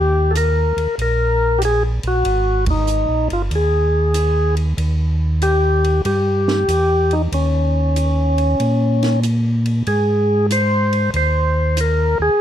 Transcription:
Already playing: D#2 G4
0.31 A4
0.35 A#4, hi-hat pedal, ride
0.77 D#2, ride
0.98 A#1, ride
1.02 A#4
1.58 G4, hi-hat pedal, ride
1.65 G#4
2.03 A#1, ride
2.07 F#4
2.25 G#1, ride
2.66 kick, ride
2.70 D#4
2.87 hi-hat pedal
3.09 A#1
3.30 G1 F4, ride
3.51 D#2, ride
3.55 G#4
4.14 hi-hat pedal, ride
4.57 ride
4.77 D#2, ride
5.42 G4, hi-hat pedal, ride
5.84 ride
6.05 G2 G4, ride
6.48 snare
6.68 E2, hi-hat pedal, ride
7.11 D#4, ride
7.32 D#2 C#4, ride
7.96 hi-hat pedal, ride
8.38 ride
8.60 A#2, ride
9.03 snare, ride
9.23 hi-hat pedal, ride
9.66 ride
9.87 G#2 G#4, ride
10.50 C5, hi-hat pedal, ride
10.93 ride
11.14 D#2 C5, ride
11.77 A#4, hi-hat pedal, ride
12.19 D#2 G#4

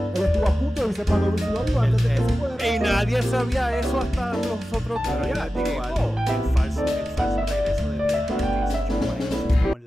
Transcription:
Already playing: G2
0.14 C#5, hi-hat pedal, ride
0.19 D5
0.26 E2
0.34 D2 B4, ride
0.46 D2, kick, ride
0.76 F#2, hi-hat pedal, ride
0.95 ride
1.07 F2 G#3 C4 D#4 G4, kick, ride
1.37 D#5, hi-hat pedal, ride
1.49 D#2
1.56 A1 C5, ride
1.67 A#1, kick, ride
1.98 hi-hat pedal, ride
2.17 A#3 C4 F4 A4, ride
2.28 D#2, kick, ride
2.59 F5, hi-hat pedal, ride
2.79 A#3 C4 F4 G4 D#5
2.90 A#1, kick, ride
3.21 A#3 C4 F4 G4, hi-hat pedal, ride
3.40 ride
3.51 C#2, kick, ride
3.72 E5
3.82 B3 C#4 E4 G4 C#5, hi-hat pedal, ride
4.01 C#3, ride
4.13 F#2, kick, ride
4.31 A#3 D4 E4 A4, snare
4.43 hi-hat pedal, ride
4.61 ride
4.73 B1, kick, ride
4.96 A5
5.04 B3 D4 F#4 A4, hi-hat pedal, ride
5.08 F#5
5.23 C2, ride
5.35 F#1, kick, ride
5.55 B3 D4 F#4 B4
5.65 hi-hat pedal, ride
5.84 ride
5.96 A1, kick, ride
6.17 G5
6.26 B3 C4 E4 G4 E5, hi-hat pedal, ride
6.45 C2
6.56 D2, kick, ride
6.75 A3 C4 D#4 A4 D5
6.87 D#5, hi-hat pedal, ride
7.06 ride
7.17 G1 A3 B3 D4 E4 F#5, kick, ride
7.38 E5
7.47 D5, hi-hat pedal, ride
7.66 F#1, ride
7.78 D2, kick, ride
7.99 D5
8.09 hi-hat pedal, ride
8.14 E5
8.28 A3 B3 D4 F#4, muted upright bass stroke, ride
8.39 G1 G5, kick, ride
8.62 F#5
8.70 snare, hi-hat pedal
8.74 E5
8.89 A3 B3 D4 E4, snare
9.01 B1, snare
9.19 snare
9.31 A3 B3 D4 E4, snare, hi-hat pedal
9.42 D2
9.49 B1, kick, crash
9.61 C2 G3 A3 C4 D4 E4 G4, kick

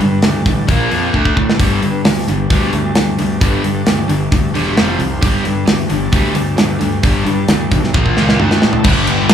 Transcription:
Already playing: G3 D4 A4
0.01 G2 D3, open hi-hat
0.22 D2 G2 D3, snare, open hi-hat
0.46 A1 G2 D3, kick, open hi-hat
0.67 A#1 A#2 F3 A#3 F4 C5, kick, open hi-hat
0.90 F2 A#2 F3 A#3, open hi-hat
1.13 D2 D3 A3 D4 A4 E5, kick
1.25 kick
1.36 A2 D3 A3, kick
1.50 snare
1.57 G1 G2 D3 G3, kick, open hi-hat
1.83 G2 D3, open hi-hat
2.05 D2 G2 D3, snare, open hi-hat
2.28 G1 G2 D3, open hi-hat
2.50 D2 G2 D3 G3, kick, open hi-hat
2.73 D2 G2 D3, open hi-hat
2.95 D2 G2 D3, snare, open hi-hat
3.19 D2 G2 D3, open hi-hat
3.41 G1 G2 D3 G3, kick, open hi-hat
3.64 G2 D3, open hi-hat
3.86 D2 G2 D3, snare, open hi-hat
4.09 G1 G2 D3, open hi-hat
4.32 D2 G2 D3, kick, open hi-hat
4.54 E1 G2 D3 G3, open hi-hat
4.76 F1 F2 C3 F3 C4 G4, snare, open hi-hat
4.99 C2 F2 C3, open hi-hat
5.21 G1 G2 D3 G3 D4 A4, kick, open hi-hat
5.44 G2 D3, open hi-hat
5.67 D2 G2 D3, snare, open hi-hat
5.90 G1 G2 D3, open hi-hat
6.12 D2 G2 D3 G3, kick, open hi-hat
6.35 D2 G2 D3, open hi-hat
6.57 D2 G2 D3, snare, open hi-hat
6.80 D2 G2 D3, open hi-hat
7.03 G1 G2 D3 G3, kick, open hi-hat
7.25 G2 D3, open hi-hat
7.48 D2 G2 D3, snare, open hi-hat
7.72 B1 G2 D3, kick, open hi-hat
7.84 snare
7.93 A#1 A#2 F3 A#3 F4 C5, kick, high tom
8.06 kick
8.17 C#2 A#2 F3 A#3, snare
8.29 snare
8.38 D2 D3 A3 D4 A4 E5, mid tom
8.51 snare
8.62 A2 D3 A3, snare
8.73 floor tom
8.82 G1 G2 D3 B3 D4 B4 G5, kick, crash
8.86 G3 D4
9.07 G1, ride
9.29 G2, snare, ride

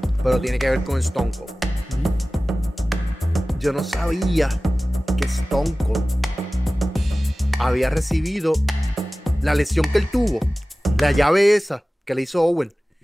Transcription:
0.03 G#1, kick, cabasa
0.18 cabasa
0.32 low conga, cabasa
0.47 G#1, open hi-hat, cabasa
0.61 finger snap, cabasa
0.76 low conga, cabasa
0.90 D#2, cabasa
1.04 open hi-hat, cabasa
1.19 G#1, kick, low conga, cabasa
1.33 open hi-hat, cabasa
1.48 cabasa
1.62 G#1, finger snap, open hi-hat, low conga, cabasa
1.77 cabasa
1.91 A1, open hi-hat, cabasa
2.05 kick, low conga, cabasa
2.20 open hi-hat, cabasa
2.34 A1, kick, cabasa
2.49 low conga, cabasa
2.63 cabasa
2.78 A1, open hi-hat, cabasa
2.92 finger snap, low conga, cabasa
3.07 cabasa
3.21 E2, cabasa
3.35 kick, open hi-hat, low conga, cabasa
3.49 A1, kick, cabasa
3.64 open hi-hat, cabasa
3.78 low conga, cabasa
3.93 A1, finger snap, open hi-hat, cabasa
4.07 cabasa
4.22 A1, open hi-hat, low conga, cabasa
4.36 cabasa
4.51 open hi-hat, cabasa
4.65 B1, kick, low conga, cabasa
4.79 open hi-hat, cabasa
4.94 cabasa
5.08 B1, open hi-hat, low conga, cabasa
5.22 finger snap, cabasa
5.37 cabasa
5.51 F#1, low conga, cabasa
5.66 kick, open hi-hat, cabasa
5.80 B1, kick, cabasa
5.95 open hi-hat, low conga, cabasa
6.09 cabasa
6.24 F#1, finger snap, open hi-hat, cabasa
6.38 low conga, cabasa
6.52 B1, open hi-hat, cabasa
6.67 kick, cabasa
6.81 open hi-hat, low conga, cabasa
6.95 C#2, kick, crash, cabasa
7.10 cabasa
7.25 cabasa
7.39 C#2, open hi-hat, cabasa
7.53 finger snap, cabasa
7.68 cabasa
7.82 G#1, cabasa
7.97 kick, open hi-hat, cabasa
8.11 C#2, kick, cabasa
8.26 open hi-hat, cabasa
8.40 cabasa
8.54 C#2, open hi-hat, cabasa
8.69 finger snap, cabasa
8.83 G#1, open hi-hat, cabasa
8.97 low conga, cabasa
9.12 open hi-hat, cabasa
9.26 C#2, kick, cabasa
9.41 cabasa
9.55 cabasa
9.70 C#2, open hi-hat, cabasa
9.84 finger snap, cabasa
9.99 cabasa
10.13 G#1, cabasa
10.27 open hi-hat, cabasa
10.41 C#2, kick, cabasa
10.56 open hi-hat, cabasa
10.70 cabasa
10.85 C#2, open hi-hat, low conga, cabasa
10.99 finger snap, cabasa
11.14 G#1, open hi-hat, low conga, cabasa

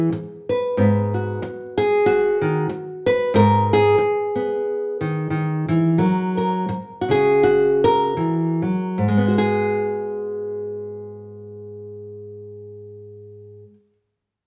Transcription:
Already playing: E3 G#4 B4
0.12 muted nylon-string guitar stroke
0.49 B4
0.77 G#2 B3
1.14 F#4
1.42 muted nylon-string guitar stroke
1.78 G#4
2.06 F#4
2.41 D#3
2.69 muted nylon-string guitar stroke
3.06 B4
3.34 G#2 A#4
3.73 G#4
3.98 muted nylon-string guitar stroke
4.35 B3
5.01 D#3
5.30 D#3
5.68 E3
5.98 F#3 A#4
6.37 A#4
6.69 muted nylon-string guitar stroke
7.01 F#4
7.09 C#3 G#4
7.43 F#4
7.84 A#4
8.17 E3
8.62 F#3
8.98 G#2
9.08 G#3
9.18 B3
9.28 F#4
9.38 G#4

